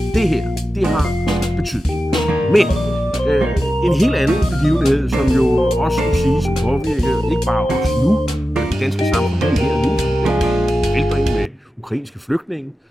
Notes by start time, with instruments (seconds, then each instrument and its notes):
Already playing: tonewheel organ A#1 G4
0.14 tonewheel organ A#1, kick, open hi-hat
0.18 tonewheel organ F4
0.57 closed hi-hat
0.84 hollow-body jazz guitar G#3 B3 D4, open hi-hat
0.89 tonewheel organ D#4
0.99 tonewheel organ F1, kick, open hi-hat
1.04 tonewheel organ F4
1.27 hollow-body jazz guitar G#3 B3 D4, snare
1.42 cross-stick, closed hi-hat
1.70 tonewheel organ F1, open hi-hat
1.85 tonewheel organ D#2, kick, open hi-hat
1.89 tonewheel organ G4
2.13 snare, ride
2.18 tonewheel organ A#4
2.28 hollow-body jazz guitar D#3 G3 A#3 D4
2.43 tonewheel organ G2
2.56 tonewheel organ A#2, open hi-hat
2.60 tonewheel organ D#5
2.69 tonewheel organ A#1 C#5, kick, open hi-hat
2.76 tonewheel organ D5
3.13 tonewheel organ B1, cross-stick, closed hi-hat
3.19 tonewheel organ C5
3.41 hollow-body jazz guitar G3 A#3 D#4
3.47 tonewheel organ A#4
3.56 tonewheel organ C2, kick, open hi-hat
3.62 tonewheel organ A#4
3.88 tonewheel organ C5
4.00 tonewheel organ D#5, closed hi-hat
4.27 hollow-body jazz guitar A3 D#4 F4, open hi-hat
4.42 tonewheel organ B1, kick, open hi-hat
4.52 tonewheel organ F5
4.64 tonewheel organ D#5
4.75 tonewheel organ D5
4.81 tonewheel organ D#5, cross-stick, closed hi-hat
5.12 hollow-body jazz guitar A#3 D4 A4 C5, open hi-hat
5.27 tonewheel organ A#1 A4, kick, open hi-hat
5.58 tonewheel organ C5
5.71 tonewheel organ A#4, closed hi-hat
5.98 hollow-body jazz guitar A#3 D4 A4 C5, tonewheel organ A4, open hi-hat
6.13 tonewheel organ F1, kick, open hi-hat
6.45 tonewheel organ G4
6.56 cross-stick, closed hi-hat
6.84 tonewheel organ F1 A4, open hi-hat
6.99 tonewheel organ A#1, kick, open hi-hat
7.03 tonewheel organ A#4
7.23 tonewheel organ A4
7.31 tonewheel organ A#4
7.42 closed hi-hat
7.47 tonewheel organ C5
7.69 tonewheel organ A#1, hollow-body jazz guitar D3 C4 F#4 A4, open hi-hat
7.85 tonewheel organ D2, kick, open hi-hat
8.28 cross-stick, closed hi-hat
8.56 hollow-body jazz guitar G3 D4 F4 A#4, open hi-hat
8.71 tonewheel organ G2, kick, ride
8.99 tonewheel organ D#4 G4, ride
9.13 tonewheel organ F2 G4 A#4, kick, hi-hat pedal, ride
9.41 hollow-body jazz guitar F3 A#3 D4, tonewheel organ A4 C5, ride
9.56 tonewheel organ D2 A#4, kick, ride
9.60 tonewheel organ G4
9.83 ride
9.98 tonewheel organ C2, kick, hi-hat pedal, ride
10.25 hollow-body jazz guitar F3 G#3 D4, tonewheel organ G#4, ride
10.29 tonewheel organ F4
10.41 tonewheel organ A#1, hollow-body jazz guitar F3 G#3 D4, kick, ride
10.68 ride
10.83 tonewheel organ G1, kick, hi-hat pedal, ride
11.11 ride
11.26 tonewheel organ G#1, kick, ride